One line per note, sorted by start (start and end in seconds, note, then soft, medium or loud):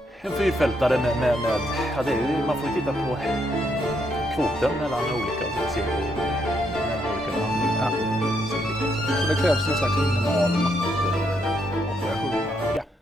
0.00 0.14 A3 soft
0.00 0.23 A3 soft
0.00 0.14 E4 soft
0.00 0.24 E4 soft
0.00 0.14 A4 soft
0.00 0.25 A4 soft
0.25 1.41 A3 medium
0.25 1.42 F4 soft
0.25 1.43 A4 medium
0.29 0.82 D2 medium
0.29 0.78 D3 medium
0.29 0.81 D3 medium
0.29 0.38 F4 medium
0.29 0.37 A4 medium
0.29 0.57 F5 medium
0.29 0.60 F5 medium
0.59 0.67 F4 medium
0.59 0.67 A4 medium
0.59 0.88 G5 medium
0.59 0.90 G5 medium
0.88 1.40 D2 medium
0.88 1.37 D3 soft
0.88 1.40 D3 medium
0.88 0.96 F4 medium
0.88 0.97 A4 medium
0.88 1.03 A5 medium
0.88 1.05 A5 medium
1.03 1.32 A#5 medium
1.18 1.26 F4 medium
1.18 1.26 A4 medium
1.33 1.47 C6 medium
1.43 1.99 D2 medium
1.43 1.96 D3 medium
1.43 2.01 E4 soft
1.43 1.55 E4 medium
1.43 2.03 A#4 soft
1.43 1.76 D6 medium
1.48 1.99 D3 medium
1.48 1.56 A#4 medium
1.48 1.77 D6 loud
1.76 1.84 E4 medium
1.76 1.86 A#4 medium
1.76 1.84 A#5 medium
1.76 1.85 A#5 medium
2.01 3.75 A3 medium
2.01 3.76 E4 medium
2.01 3.76 A4 medium
2.05 2.58 C#2 medium
2.05 2.54 C#3 medium
2.05 2.58 C#3 medium
2.05 2.14 E4 medium
2.05 2.15 A4 medium
2.05 2.20 A5 medium
2.05 2.12 A5 medium
2.21 2.50 G5 medium
2.21 2.51 G5 medium
2.35 2.43 E4 soft
2.35 2.44 A4 medium
2.50 2.65 A#5 medium
2.64 3.16 C#2 medium
2.64 3.13 C#3 medium
2.64 3.16 C#3 medium
2.64 2.73 E4 medium
2.64 2.73 A4 medium
2.64 2.94 A5 medium
2.93 3.01 E4 medium
2.93 3.02 A4 medium
2.93 3.02 G5 medium
2.93 3.23 G5 medium
3.23 3.74 C#2 medium
3.23 3.71 C#3 medium
3.23 3.75 C#3 medium
3.23 3.31 E4 medium
3.23 3.32 A4 medium
3.23 3.51 F5 medium
3.23 3.52 F5 medium
3.52 3.60 E4 medium
3.52 3.61 A4 medium
3.52 3.81 E5 medium
3.52 3.81 E5 loud
3.77 4.93 A3 medium
3.77 4.93 F4 medium
3.77 4.94 A4 medium
3.81 4.33 D2 medium
3.81 4.30 D3 medium
3.81 4.34 D3 medium
3.81 3.90 F4 medium
3.81 3.89 A4 medium
3.81 3.89 F5 medium
3.81 4.12 F5 medium
4.10 4.19 F4 medium
4.10 4.18 A4 medium
4.10 4.39 G5 medium
4.40 4.92 D2 medium
4.40 4.89 D3 medium
4.40 4.92 D3 medium
4.40 4.48 F4 medium
4.40 4.48 A4 medium
4.40 4.54 A5 medium
4.40 4.55 A5 medium
4.55 4.83 A#5 medium
4.55 4.63 A#5 medium
4.69 4.77 F4 medium
4.69 4.77 A4 medium
4.84 5.00 C6 medium
4.84 4.99 C6 medium
4.94 5.52 A3 medium
4.94 5.54 G4 soft
4.94 5.55 A4 medium
4.98 5.50 D2 medium
4.98 5.48 D3 medium
4.98 5.51 D3 medium
4.98 5.07 G4 medium
4.98 5.07 A4 medium
4.98 5.06 C#6 loud
4.98 5.30 C#6 medium
5.27 5.36 G4 medium
5.27 5.36 A4 medium
5.27 5.56 A5 loud
5.27 5.59 A5 medium
5.53 6.09 D2 medium
5.53 7.27 A3 medium
5.53 7.28 F4 medium
5.53 5.65 F4 medium
5.53 7.29 A4 medium
5.53 5.65 A4 medium
5.53 5.72 G5 loud
5.57 6.09 D3 medium
5.57 6.06 D3 medium
5.57 5.72 G5 medium
5.72 5.86 F5 medium
5.72 5.87 F5 medium
5.86 5.94 F4 medium
5.86 5.94 A4 medium
5.86 6.01 G5 medium
6.01 6.07 A5 medium
6.01 6.16 A5 loud
6.15 6.67 D2 medium
6.15 6.64 D3 medium
6.15 6.67 D3 medium
6.15 6.23 F4 medium
6.15 6.24 A4 medium
6.15 6.44 G5 medium
6.15 6.47 G5 medium
6.44 6.52 F4 medium
6.44 6.54 A4 medium
6.44 6.74 F5 loud
6.44 6.76 F5 medium
6.74 7.26 D2 medium
6.74 7.23 D3 medium
6.74 7.27 D3 medium
6.74 6.82 F4 medium
6.74 6.82 A4 medium
6.74 7.03 E5 medium
6.74 7.04 E5 loud
7.03 7.11 F4 medium
7.03 7.11 A4 medium
7.03 7.33 D5 loud
7.03 7.33 D5 medium
7.29 9.02 A3 medium
7.29 9.03 E4 medium
7.29 9.04 C#5 medium
7.33 7.85 A1 medium
7.33 7.82 A2 medium
7.33 7.85 A2 medium
7.33 7.41 C#4 medium
7.33 7.41 A4 medium
7.33 8.19 A5 loud
7.62 7.70 C#4 medium
7.62 7.70 A4 medium
7.91 8.43 A1 medium
7.91 8.40 A2 medium
7.91 8.43 A2 medium
7.91 8.00 C#4 medium
7.91 7.99 A4 medium
8.21 8.29 C#4 medium
8.21 8.29 A4 medium
8.21 8.50 D6 loud
8.21 8.29 D6 medium
8.50 9.02 A1 medium
8.50 8.98 A2 medium
8.50 9.02 A2 medium
8.50 8.58 C#4 medium
8.50 8.58 A4 medium
8.50 8.65 C#6 loud
8.50 8.66 C#6 medium
8.64 8.95 E6 medium
8.64 8.93 E6 loud
8.79 8.87 C#4 medium
8.79 8.87 A4 medium
8.94 9.10 F6 medium
8.94 9.09 F6 loud
9.04 10.20 A3 medium
9.04 10.20 E4 medium
9.04 10.21 C#5 medium
9.08 9.60 G1 medium
9.08 9.60 G2 medium
9.08 9.57 G2 medium
9.08 9.16 C#4 medium
9.08 9.16 A4 medium
9.08 9.39 G6 loud
9.08 9.38 G6 loud
9.37 9.46 C#4 medium
9.37 9.46 A4 medium
9.37 9.66 F6 loud
9.37 9.67 F6 loud
9.67 10.19 G1 medium
9.67 10.19 G2 loud
9.67 10.16 G2 medium
9.67 9.75 C#4 medium
9.67 9.75 A4 medium
9.67 9.73 E6 loud
9.67 9.84 E6 loud
9.82 9.98 D6 loud
9.82 9.97 D6 loud
9.96 10.04 C#4 medium
9.96 10.04 A4 medium
9.96 10.11 F6 loud
9.96 10.12 F6 medium
10.11 10.25 E6 medium
10.11 10.26 E6 loud
10.21 10.80 A3 medium
10.21 10.81 D4 medium
10.21 10.81 D5 medium
10.25 10.77 F1 medium
10.25 10.74 F2 medium
10.25 10.77 F2 medium
10.25 10.33 D4 medium
10.25 10.33 A4 medium
10.25 10.56 F6 loud
10.25 10.55 F6 loud
10.54 10.63 D4 medium
10.54 10.62 A4 medium
10.54 10.84 D6 loud
10.54 10.83 D6 medium
10.80 11.96 A#3 medium
10.80 11.97 E4 medium
10.80 11.98 A#4 medium
10.80 10.92 A#4 medium
10.80 11.15 D5 loud
10.84 11.36 G1 medium
10.84 11.36 G2 medium
10.84 11.33 G2 medium
10.84 10.92 E4 medium
10.84 11.13 D5 loud
11.13 11.22 E4 medium
11.13 11.21 A#4 medium
11.13 11.44 E5 medium
11.13 11.43 E5 medium
11.43 11.95 G1 medium
11.43 11.95 G2 medium
11.43 11.92 G2 medium
11.43 11.51 E4 medium
11.43 11.51 A#4 medium
11.43 11.57 G5 loud
11.43 11.58 G5 loud
11.57 11.87 A5 medium
11.57 11.66 A5 medium
11.72 11.80 E4 medium
11.72 11.80 A#4 medium
11.88 12.04 A#5 medium
11.88 12.02 A#5 medium
11.98 12.58 C#4 medium
11.98 12.59 E4 medium
11.98 12.60 A4 soft
11.98 12.10 A4 medium
12.02 12.55 A1 medium
12.02 12.52 A2 medium
12.02 12.55 A2 medium
12.02 12.10 E4 medium
12.02 12.32 G5 loud
12.02 12.34 G5 medium
12.32 12.40 E4 medium
12.32 12.40 A4 medium
12.32 12.47 E5 loud
12.32 12.47 E5 medium
12.47 12.62 C#5 medium
12.58 12.77 D4 medium
12.58 12.77 F4 medium
12.58 12.69 F4 medium
12.58 12.77 A4 medium
12.58 12.70 A4 medium
12.58 12.77 D5 medium
12.62 12.77 D2 medium
12.62 12.77 D3 medium
12.62 12.77 D5 medium